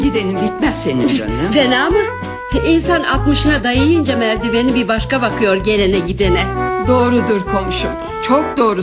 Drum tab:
SD |-oo-o-oo|--o---o-|--o---o-|--o---o-|
BD |o---o---|o---o---|o---o---|o---o---|

SD |-oo---o-|--------|--------|
BD |o---o---|--------|--------|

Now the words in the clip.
gidenin bitmez senin canım. Fena mı? İnsan altmışına dayayınca merdiveni bir başka bakıyor gelene gidene. Doğrudur komşum. Çok doğru